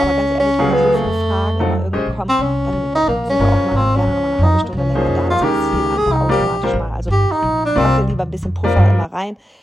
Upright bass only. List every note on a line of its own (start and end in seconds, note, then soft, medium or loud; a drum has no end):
0.03 1.00 C#2 medium
1.04 1.89 F2 medium
1.94 2.05 A1 medium
2.06 2.38 A#1 medium
2.39 2.71 C2 medium
2.73 3.05 C#2 medium
3.06 3.39 A#1 medium
3.39 3.59 G1 medium
3.60 muted upright bass stroke soft
3.72 4.05 G#1 medium
4.06 4.38 C#2 medium
4.39 4.59 F2 medium
4.62 muted upright bass stroke soft
4.73 5.06 C2 medium
5.06 5.39 F2 medium
5.39 5.72 D#2 medium
5.72 6.05 C#2 medium
6.06 6.39 C2 medium
6.40 6.73 A#1 medium
6.73 7.07 A1 medium
7.08 7.28 G1 medium
7.29 muted upright bass stroke soft
7.42 7.75 A#1 medium
7.76 8.08 C2 medium
8.10 8.42 D#2 medium
8.43 8.75 F2 medium
8.76 9.05 G2 medium